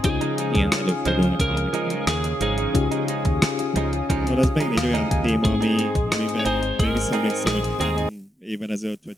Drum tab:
HH |xxxxxxxxxxxxxxxx|xxxxxxxxxxxxxxxx|xxxxxxxxxxxxxxxx|
SD |----r-------r---|----r-------r---|----r-------r---|
BD |o--o----o-------|o--o----o-o---o-|o--o----o-------|